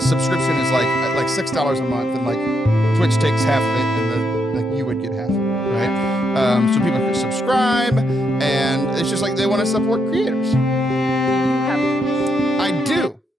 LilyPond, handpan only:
<<
  \new Staff \with { instrumentName = "Handpan" } { \time 7/8 \key c \major \tempo 4 = 80 c'8 g'16 c'16 g'16 c'16 g'8 c'16 g'16 c'8 g'16 c'16~ | c'16 a'16 c'16 a'16 c'16 a'16 c'16 a'16 c'16 a'16 c'16 a'16 c'8 | c'8 g'16 c'16 g'16 c'16 g'8 c'16 g'16 c'8 g'16 c'16~ | c'16 g'16 c'16 a'16 c'16 g'16 c'16 g'16 c'16 a'16 c'16 a'16 c'8 |
c'8 g'16 c'16 g'16 c'8 g'16 c'16 g'16 c'16 g'8 c'16 | }
  \new Staff \with { instrumentName = "Handpan" } { \clef bass \time 7/8 \key c \major c2.~ c8 | a,2.~ a,8 | g2.~ g8 | c2.~ c8 |
c2.~ c8 | }
>>